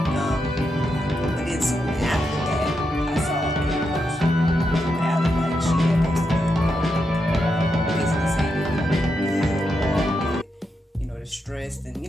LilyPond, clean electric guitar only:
\new Staff \with { instrumentName = "Clean electric guitar" } { \time 4/4 \key d \major \tempo 4 = 115 <g, d g b d' g'>4 <g, d g b d' g'>4 <g b d' g'>8 <g b d' g'>8 <g b d' g'>8 <g b d' g'>8 | <d a d' fis'>8 <a d' fis'>8 <d a d' fis'>4 <d a d' fis'>8 <a d' fis'>8 <d a d' fis'>8 <a d' fis'>8 | <e, b, e g b e'>8 <e g b e'>8 <e g b e'>4 <e, b, e g b e'>8 <e g b e'>8 <e g b e'>8 <e g b e'>8 | <a, e a cis' e'>8 <a cis' e'>8 <e a cis' e'>4 <a, e a cis' e'>8 <a cis' e'>8 <e a cis' e'>8 <a cis' e'>8 |
<g, d g b d' g'>8 <g b d' g'>8 <g b d' g'>4 <g, d g b d' g'>8 <g b d' g'>8 <g b d' g'>8 <g b d' g'>8 | }